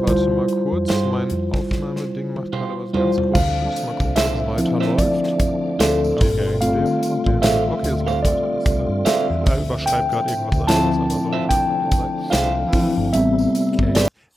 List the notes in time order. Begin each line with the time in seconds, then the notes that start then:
Already playing: G3 E4 F4 C5
0.06 D2 G3 E4 F4 C5, kick, closed hi-hat
0.48 closed hi-hat
0.72 F2
0.88 G2 F4 G4 C5, snare, closed hi-hat
1.30 F2, closed hi-hat
1.54 kick, snare
1.71 kick, snare
1.96 snare
2.36 high tom
2.53 F4 G4 C5, mid tom
2.93 G3 E4 F4 G4 C5, floor tom
3.18 floor tom
3.34 D2 D3 F3 A3 C4 D4 F5, kick, crash, tambourine
3.76 closed hi-hat, tambourine
4.00 C2, kick, tambourine
4.16 F4 C5 E5, snare, closed hi-hat, tambourine
4.58 F3 C4 E4, closed hi-hat, tambourine
4.80 F4 C5 E5, snare
4.98 D5, kick, closed hi-hat, tambourine
5.23 snare
5.40 kick, closed hi-hat, tambourine
5.79 D2 F4 A4 C5 E5, snare, closed hi-hat, tambourine
6.04 tambourine
6.21 G1 G3 F4, kick, open hi-hat, tambourine
6.61 A3 C4 F4 F5, closed hi-hat, tambourine
6.86 tambourine
7.03 closed hi-hat, tambourine
7.26 A1, kick
7.42 A4 C5 E5 F5, snare, closed hi-hat, tambourine
7.83 D2, closed hi-hat, tambourine
8.07 A4 C5 F5, tambourine
8.23 D5, kick, closed hi-hat, tambourine
8.65 C2, kick, closed hi-hat, tambourine
8.88 G2
9.05 A4 C5 E5 F5, muted fingered electric bass stroke, snare, closed hi-hat, tambourine
9.30 E2
9.46 D2 F3, kick, open hi-hat, tambourine
9.86 G5, closed hi-hat, tambourine
10.12 tambourine
10.28 closed hi-hat, tambourine
10.52 D2, kick, tambourine
10.67 F3 C4 E4 F4 C5 E5 A5, snare, closed hi-hat, tambourine
11.09 D4, closed hi-hat, tambourine
11.33 F4 C5 E5
11.49 G5, kick, closed hi-hat, tambourine
11.92 kick, closed hi-hat, tambourine
12.30 C2 F4 C5 E5 F5, snare, closed hi-hat, tambourine
12.72 F3 C4 E4, kick, open hi-hat, tambourine
12.97 G1
13.13 A1 C3 G3 B3 C4 E4 E5, closed hi-hat, tambourine
13.39 tambourine
13.55 closed hi-hat, tambourine
13.79 G1, kick
13.95 C4 G4 B4 D5, snare, closed hi-hat, tambourine